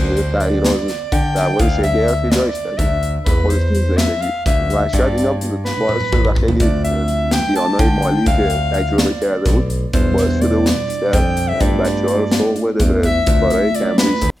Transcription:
Already playing: D2 C5
0.17 closed hi-hat
0.40 D5, closed hi-hat
0.65 snare, closed hi-hat
0.88 snare, closed hi-hat
1.12 D3 G5, kick, closed hi-hat
1.36 snare, closed hi-hat
1.59 D2 F5, kick, closed hi-hat
1.83 E5, closed hi-hat
2.08 closed hi-hat
2.31 D5, snare, closed hi-hat
2.55 closed hi-hat
2.78 D2 E5, kick, closed hi-hat
3.03 closed hi-hat
3.25 E2 B4, kick, closed hi-hat
3.50 C5, closed hi-hat
3.75 closed hi-hat
3.97 E5, snare, closed hi-hat
4.21 F5, closed hi-hat
4.46 D2 E5, kick, closed hi-hat
4.70 closed hi-hat
4.93 G2 D5, kick, closed hi-hat
5.18 closed hi-hat
5.41 closed hi-hat
5.65 B4, snare
5.77 high tom
5.89 mid tom
6.01 mid tom
6.12 A1, kick, mid tom
6.25 kick
6.36 kick
6.48 floor tom
6.59 D2 A3 C4 D4 F4 D5, kick, closed hi-hat
6.84 E5, closed hi-hat
7.08 closed hi-hat
7.31 G5, snare, closed hi-hat
7.56 A5, closed hi-hat
7.79 D3 G5, kick, closed hi-hat
8.02 closed hi-hat
8.26 D2 F5, kick, closed hi-hat
8.50 closed hi-hat
8.74 closed hi-hat
8.98 D5, snare, closed hi-hat
9.22 closed hi-hat
9.46 B1, kick, snare, closed hi-hat
9.70 closed hi-hat
9.93 E2 B2 G3 D4 E4 C5, kick, closed hi-hat
10.18 snare, closed hi-hat
10.41 D5, closed hi-hat
10.66 snare, closed hi-hat
10.90 closed hi-hat
11.13 F2 G5, kick, closed hi-hat
11.37 closed hi-hat
11.48 E5
11.60 G2 A3 B3 D4 F4 D5, kick, closed hi-hat
11.85 snare, closed hi-hat
12.08 closed hi-hat
12.31 snare, closed hi-hat
12.56 closed hi-hat
12.80 E2, kick, closed hi-hat
13.03 E5, kick, closed hi-hat
13.26 D2 A3 C4 E4 F4, kick, closed hi-hat
13.50 closed hi-hat
13.74 D5, closed hi-hat
13.98 B4, snare, closed hi-hat
14.21 D2, kick, closed hi-hat

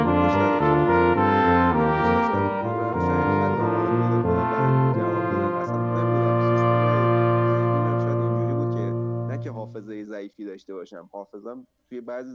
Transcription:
0.04 F2 D4 F4
0.32 G2 A#4
0.60 D2 D4 F4 A4
0.88 F2 A#4
1.16 G2 C4 F4 A4
1.44 F2
1.73 D#2 A#3 G4 A#4
2.03 F2
2.33 G2 G3
2.63 A2 F4
2.94 F2 D3 F4 A#4
3.25 G2
3.57 A2 F3 D4
3.90 A#2
4.24 F2 A3 F4 A4
4.59 C3
4.93 A2 F3 F4 C5
5.30 G2
5.67 A#2 F3 F4 D5

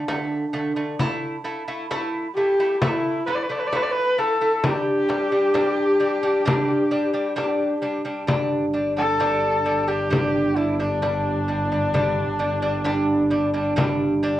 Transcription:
0.08 D3 A3, frame drum
0.53 D3 A3, frame drum
0.76 D3 A3
0.99 A3 E4, frame drum
1.44 A3 E4
1.68 A3 E4
1.91 A3 E4, frame drum
2.35 A3 E4 G4
2.60 A3 E4
2.74 G4
2.81 A3 E4, frame drum
3.26 A3 E4 B4, frame drum
3.35 D5
3.42 B4
3.49 A3 E4 D5
3.59 B4
3.67 D5
3.72 A3 E4 B4, frame drum
3.82 D5
3.90 B4
4.18 A3 E4 A4, frame drum
4.41 A3 E4
4.64 G3 D4 G4, frame drum
5.08 G3 D4, frame drum
5.32 G3 D4
5.54 G3 D4, frame drum
6.00 G3 D4, frame drum
6.23 G3 D4
6.45 G3 D4, frame drum
6.91 G3 D4, frame drum
7.13 G3 D4
7.36 G3 D4, frame drum
7.82 G3 D4, frame drum
8.05 G3 D4
8.27 G1 G3 D4, frame drum
8.73 G3 D4, frame drum
8.96 G3 D4 A4
9.20 G3 D4, frame drum
9.65 G3 D4, frame drum
9.87 G3 D4 G4
10.10 G3 D4, frame drum
10.56 G3 D4 E4
10.79 G3 D4
11.02 G3 D4, frame drum
11.48 G3 D4, frame drum
11.72 G3 D4
11.94 G3 D4, frame drum
12.39 G3 D4, frame drum
12.62 G3 D4
12.84 G3 D4, frame drum
13.30 G3 D4, frame drum
13.54 G3 D4
13.76 G3 D4, frame drum
14.23 G3 D4

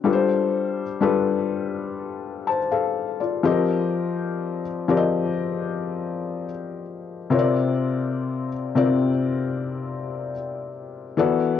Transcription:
0.04 G3 D4 F4 A4 B4
0.13 C5
1.01 G3 D4 F4 A4 B4
2.47 C5 A5
2.71 A4 F5
3.20 F4 D5
3.43 F3 C4 G4 A4 D#5
3.51 A#4
4.88 F3 C4 G4 A#4 D5
4.97 D#5
7.30 C3 C4 F4 A#4 C#5
7.39 D5
8.75 C3 C4 F4 A#4 D5
11.17 E3 B3 F#4 A4 D5

